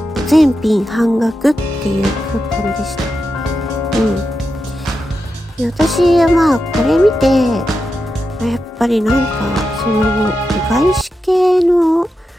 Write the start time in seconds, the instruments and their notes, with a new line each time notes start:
Already playing: fingered electric bass F2, grand piano G#3 A#3 C4 G#4 A#4 C5
0.16 fingered electric bass F2, grand piano F3 G#3 C4, kick, snare, clap, closed hi-hat
0.30 closed hi-hat
0.40 fingered electric bass F2, closed hi-hat
0.87 grand piano F3 G#3 C4
1.57 fingered electric bass C#2, grand piano F3 G#3 C#4, kick, crash
1.82 fingered electric bass C#2, closed hi-hat
2.04 fingered electric bass C#2, grand piano C4 C5, kick, snare, clap, closed hi-hat
2.17 grand piano C#4 C#5, closed hi-hat
2.28 fingered electric bass C#2, closed hi-hat, floor tom
2.51 fingered electric bass C#2, grand piano F4 F5, kick, closed hi-hat
2.64 grand piano F4 F5
2.76 fingered electric bass C2, closed hi-hat
2.98 fingered electric bass C#2, grand piano C#4 C#5, kick, snare, clap, closed hi-hat
3.12 floor tom
3.23 fingered electric bass C2, closed hi-hat
3.35 grand piano C4 C5, floor tom
3.45 fingered electric bass C#2, grand piano F3 G#3 C#4 C#5, kick, closed hi-hat
3.68 fingered electric bass C#2, grand piano C#4 C#5, closed hi-hat
3.93 fingered electric bass C#2, kick, snare, clap, closed hi-hat
4.06 closed hi-hat
4.16 fingered electric bass C#2, closed hi-hat, floor tom
4.40 fingered electric bass C#2, kick, closed hi-hat
4.63 fingered electric bass C2, closed hi-hat
4.86 fingered electric bass C#2, kick, snare, clap, closed hi-hat
4.88 clap
5.00 floor tom
5.11 fingered electric bass G#1, kick, crash
5.24 floor tom
5.34 closed hi-hat
5.57 fingered electric bass G#1, closed hi-hat
5.80 fingered electric bass G#1, grand piano D#3 G#3 C4 D#4 C5, kick, snare, clap, closed hi-hat
5.93 grand piano C#4 C#5, closed hi-hat
6.04 fingered electric bass G#1, closed hi-hat, floor tom
6.18 closed hi-hat
6.27 fingered electric bass G#1, grand piano F4 F5, kick, closed hi-hat
6.51 fingered electric bass G#1, closed hi-hat
6.74 fingered electric bass G#1, grand piano D#4 D#5, kick, snare, clap, closed hi-hat
6.88 floor tom
6.97 fingered electric bass F#1, grand piano D#3 G#3 C4 C#4 C#5, closed hi-hat
7.11 floor tom
7.20 fingered electric bass G#1, grand piano C4 C5, kick, closed hi-hat
7.45 fingered electric bass G#1, closed hi-hat
7.68 fingered electric bass G#1, grand piano D#3 G#3 C4, kick, snare, clap, closed hi-hat
7.92 fingered electric bass G#1, closed hi-hat, floor tom
8.15 fingered electric bass G#1, kick, closed hi-hat
8.39 fingered electric bass F#1, closed hi-hat
9.08 fingered electric bass C#2, grand piano F3 G#3 C#4 F5 F6, violin section G#4 G#5, kick, crash
9.31 fingered electric bass C#2, grand piano D#5 D#6, ride
9.55 fingered electric bass C#2, grand piano D#5 D#6, kick, snare, clap, ride
9.78 fingered electric bass C#2, grand piano C#5 C#6, floor tom, ride
10.02 fingered electric bass C#2, grand piano F5 F6, kick, ride
10.25 fingered electric bass C2, grand piano D#5 D#6, ride
10.50 fingered electric bass C#2, kick, snare, clap, ride
10.63 floor tom
10.72 fingered electric bass C2, grand piano C#5 C#6, ride
10.87 floor tom
10.97 fingered electric bass C#2, kick, ride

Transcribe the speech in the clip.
全品半額っていうクーポンでした。うん。私はまあ、これ見て、やっぱりなんか、その、外資系の